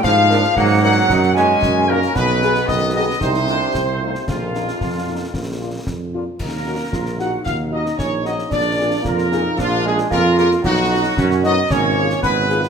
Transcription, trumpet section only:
X:1
M:2/4
L:1/8
Q:1/4=113
K:Ebm
V:1 name="Trumpet section"
f2 g g- | g a2 B | c2 e e | =c4 |
F4- | F2 z2 | B3 g | f e d e |
=d2 B2 | F A B B | ^F3 ^d | d2 c2 |]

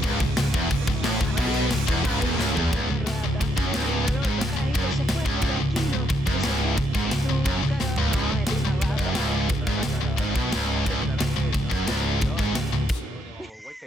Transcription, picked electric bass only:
X:1
M:4/4
L:1/8
Q:1/4=177
K:C#m
V:1 name="Picked electric bass" clef=bass
C,,, C,,, C,,, E,,, C,,, C,,, A,,, C,,, | B,,,2 C,,, E,,, C,,, E,,, C,,, E,,, | C,,, C,,, C,,, C,,, C,,, F,,, C,,,2 | C,,, G,,, C,,, C,,, F,,, C,,, C,,, C,,, |
C,,, C,,, C,,, C,,, C,,, F,,, C,,,2 | C,,, G,,, C,,, C,,, F,,, C,,, C,,, C,,, | C,,, C,,, C,,, C,,, C,,, F,,, C,,,2 | C,,, G,,, C,,, C,,, G,,, B,,, C,,,2 |
C,,, C,,, C,,, C,,, C,,, F,,, C,,,2 | C,,, G,,, C,,, C,,, z4 |]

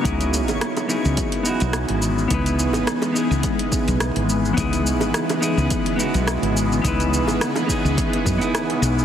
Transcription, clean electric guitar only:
X:1
M:4/4
L:1/16
Q:"Swing 16ths" 1/4=106
K:C#m
V:1 name="Clean electric guitar"
[B,DEG]6 [B,DEG]4 [B,DEF]6 | [B,DEB]6 [B,DEG]8- [B,DEG]2 | [B,DEG]6 [B,DEG]4 [B,DEF]6 | [B,DEB]6 [B,DEG]4- [B,DEG] [B,DEG]4- [B,DEG] |]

